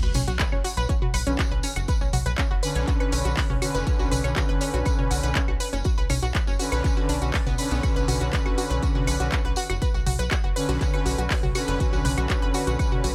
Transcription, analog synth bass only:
0.03 0.13 B1 medium
0.15 0.25 B1 medium
0.28 0.38 B1 medium
0.52 0.62 F#1 medium
0.77 0.87 B1 medium
1.14 1.25 B1 medium
1.27 1.37 B1 medium
1.51 1.62 B1 medium
1.76 1.86 F#1 medium
2.01 2.11 B1 medium
2.13 2.24 B1 medium
2.26 2.36 B1 medium
2.51 2.61 F#1 medium
2.75 2.86 B1 medium
3.12 3.23 B1 medium
3.25 3.35 B1 medium
3.50 3.60 B1 medium
3.75 3.85 F#1 medium
3.99 4.09 B1 medium
4.11 4.22 B1 medium
4.24 4.34 B1 medium
4.49 4.59 F#1 medium
4.74 4.84 B1 medium
5.11 5.21 B1 loud
5.23 5.33 B1 medium
5.48 5.58 B1 medium
5.73 5.83 F#1 medium
5.98 6.08 B1 medium
6.10 6.20 B1 medium
6.22 6.33 B1 medium
6.47 6.57 F#1 medium
6.72 6.82 B1 medium
7.09 7.20 B1 medium
7.22 7.32 B1 medium
7.46 7.57 B1 medium
7.71 7.81 B1 medium
7.96 8.06 B1 medium
8.08 8.19 B1 medium
8.21 8.31 B1 medium
8.46 8.56 F#1 medium
8.71 8.81 B1 medium
9.07 9.18 B1 loud
9.20 9.30 B1 medium
9.45 9.55 B1 medium
9.70 9.80 F#1 medium
9.94 10.05 B1 medium
10.06 10.17 B1 medium
10.19 10.29 B1 medium
10.44 10.54 F#1 medium
10.69 10.79 B1 medium
11.06 11.16 B1 medium
11.18 11.28 B1 medium
11.43 11.53 B1 medium
11.68 11.78 F#1 medium
11.93 12.03 B1 medium
12.05 12.15 B1 loud
12.18 12.28 B1 medium
12.42 12.52 F#1 medium
12.67 12.77 B1 medium
13.04 13.15 B1 loud

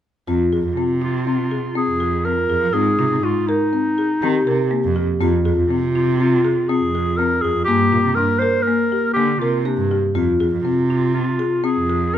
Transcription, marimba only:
0.28 0.40 C4 medium
0.53 0.65 G#4 medium
0.77 0.90 C4 medium
1.02 1.14 F4 medium
1.27 1.39 C4 medium
1.51 1.64 G#4 medium
1.76 1.88 C4 medium
2.00 2.13 G#4 medium
2.25 2.37 C4 medium
2.50 2.62 G#4 medium
2.74 2.86 C4 medium
2.99 3.11 F4 medium
3.23 3.36 D#4 medium
3.49 3.61 A#4 medium
3.73 3.85 C4 medium
3.98 4.10 G#4 medium
4.23 4.35 C4 medium
4.47 4.59 A#4 medium
4.71 4.83 A#3 medium
4.96 5.08 G4 medium
5.21 5.33 C4 medium
5.45 5.58 G#4 medium
5.71 5.83 C4 medium
5.95 6.08 F4 medium
6.20 6.32 C4 medium
6.45 6.57 G#4 medium
6.69 6.82 C4 medium
6.95 7.07 G#4 medium
7.19 7.31 C4 medium
7.44 7.57 G#4 medium
7.68 7.81 A#3 medium
7.92 8.05 F4 medium
8.17 8.30 D4 medium
8.42 8.54 A#4 medium
8.67 8.80 A#3 medium
8.92 9.04 G4 medium
9.17 9.29 A#3 medium
9.42 9.54 A#4 medium
9.66 9.78 A#3 medium
9.91 10.03 G4 medium
10.15 10.28 C4 medium
10.40 10.53 G#4 medium
10.65 10.77 C4 medium
10.90 11.02 F4 medium
11.15 11.27 C4 medium
11.39 11.52 G#4 medium
11.64 11.76 C4 medium
11.90 12.02 G#4 medium
12.14 12.18 C4 medium

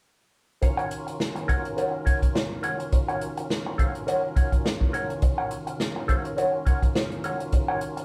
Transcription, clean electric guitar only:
0.62 muted clean electric guitar stroke soft
0.77 0.89 A#4 medium
0.77 0.90 C#5 medium
0.77 0.90 F#5 medium
0.91 muted clean electric guitar stroke soft
1.07 muted clean electric guitar stroke soft
1.36 muted clean electric guitar stroke soft
1.48 1.70 A#4 medium
1.48 1.64 C#5 medium
1.48 1.63 F#5 medium
1.65 muted clean electric guitar stroke soft
1.77 1.99 A#4 medium
1.77 1.93 C#5 medium
1.77 1.92 F#5 medium
1.93 muted clean electric guitar stroke soft
2.05 2.23 A#4 medium
2.05 2.21 C#5 medium
2.05 2.20 F#5 medium
2.21 muted clean electric guitar stroke soft
2.35 muted clean electric guitar stroke soft
2.63 2.81 A#4 medium
2.63 2.79 C#5 medium
2.63 2.78 F#5 medium
2.79 muted clean electric guitar stroke soft
2.92 muted clean electric guitar stroke soft
3.08 3.20 A#4 medium
3.08 3.21 C#5 medium
3.08 3.21 F#5 medium
3.21 muted clean electric guitar stroke soft
3.38 muted clean electric guitar stroke soft
3.66 muted clean electric guitar stroke soft
3.78 4.00 A#4 medium
3.78 3.94 C#5 medium
3.78 3.93 F#5 medium
3.94 muted clean electric guitar stroke soft
4.07 4.29 A#4 medium
4.07 4.23 C#5 medium
4.07 4.22 F#5 medium
4.23 muted clean electric guitar stroke soft
4.36 4.54 A#4 medium
4.36 4.52 C#5 medium
4.36 4.51 F#5 medium
4.52 muted clean electric guitar stroke soft
4.65 muted clean electric guitar stroke soft
4.93 5.11 A#4 medium
4.93 5.10 C#5 medium
4.93 5.09 F#5 medium
5.10 muted clean electric guitar stroke soft
5.22 muted clean electric guitar stroke soft
5.38 5.50 A#4 medium
5.38 5.51 C#5 medium
5.38 5.51 F#5 medium
5.51 muted clean electric guitar stroke soft
5.67 muted clean electric guitar stroke soft
5.96 muted clean electric guitar stroke soft
6.08 6.30 A#4 medium
6.08 6.25 C#5 medium
6.08 6.23 F#5 medium
6.25 muted clean electric guitar stroke soft
6.37 6.59 A#4 medium
6.37 6.53 C#5 medium
6.37 6.52 F#5 medium
6.54 muted clean electric guitar stroke soft
6.65 6.84 A#4 medium
6.65 6.82 C#5 medium
6.65 6.81 F#5 medium
6.82 muted clean electric guitar stroke soft
6.95 muted clean electric guitar stroke soft
7.24 7.42 A#4 medium
7.24 7.40 C#5 medium
7.24 7.39 F#5 medium
7.40 muted clean electric guitar stroke soft
7.53 muted clean electric guitar stroke soft
7.68 7.80 A#4 medium
7.68 7.81 C#5 medium
7.68 7.81 F#5 medium
7.81 muted clean electric guitar stroke soft
7.97 muted clean electric guitar stroke soft

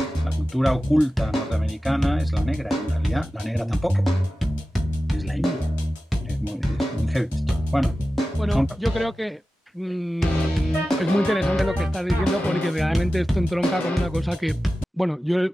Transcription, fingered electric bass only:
0.15 0.44 D#2 medium
0.66 muted fingered electric bass stroke soft
0.83 0.98 C#2 medium
1.17 1.32 C#2 medium
1.34 muted fingered electric bass stroke soft
1.51 1.66 D#2 medium
1.85 2.00 D2 medium
2.03 2.54 D#2 medium
2.54 2.68 C#2 medium
2.70 muted fingered electric bass stroke soft
2.88 3.17 D#2 medium
3.39 muted fingered electric bass stroke soft
3.55 3.70 A#2 medium
3.89 4.04 G2 medium
4.07 4.22 F#2 medium
4.41 4.56 D2 medium
4.75 5.19 D#2 medium
5.26 5.41 C#2 medium
5.43 muted fingered electric bass stroke soft
5.60 5.90 D#2 medium
6.12 muted fingered electric bass stroke soft
6.29 6.44 C#2 medium
6.63 6.78 C#2 medium
6.80 muted fingered electric bass stroke soft
6.97 7.12 D#2 medium
7.32 7.49 D2 medium
7.49 7.93 D#2 medium
8.00 8.15 C#2 medium
8.17 muted fingered electric bass stroke soft
8.34 8.63 D#2 medium
10.23 10.52 D#2 loud
10.57 10.71 D#2 loud
11.25 muted fingered electric bass stroke soft
11.42 11.56 C#2 loud
11.59 muted fingered electric bass stroke soft
11.76 11.90 D#2 medium
12.10 12.25 D#2 medium
12.44 12.59 D#3 medium
12.78 12.95 D2 loud
12.95 13.24 D#2 loud
13.29 13.44 D#2 loud
13.97 muted fingered electric bass stroke soft
14.14 14.29 C#2 loud
14.31 muted fingered electric bass stroke soft
14.48 14.62 A#1 medium

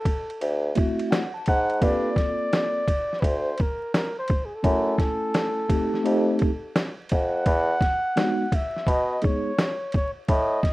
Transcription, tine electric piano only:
0.75 1.20 A3 medium
0.75 1.20 C4 medium
0.75 1.21 E4 medium
0.75 1.21 F#4 medium
0.75 1.09 E5 medium
1.11 1.33 F#5 medium
1.34 1.78 A5 medium
1.81 2.82 A#3 medium
1.81 2.83 C4 medium
1.81 2.83 F4 medium
1.81 2.83 A4 medium
4.63 5.65 A3 medium
4.63 5.65 C#4 medium
4.63 5.65 E4 medium
4.63 5.65 G#5 medium
5.69 6.02 A3 medium
5.69 6.03 C4 medium
5.69 6.03 D#4 medium
5.69 6.04 G4 medium
6.04 6.49 A3 medium
6.04 6.49 C4 medium
6.04 6.50 D#4 medium
6.04 6.50 G4 medium
8.16 8.45 G#3 medium
8.16 8.45 B3 medium
8.16 8.45 D#4 medium
8.16 8.45 F#4 medium
9.22 9.51 G#3 medium
9.22 9.51 B3 medium
9.22 9.51 D#4 medium
9.22 9.51 G#4 medium

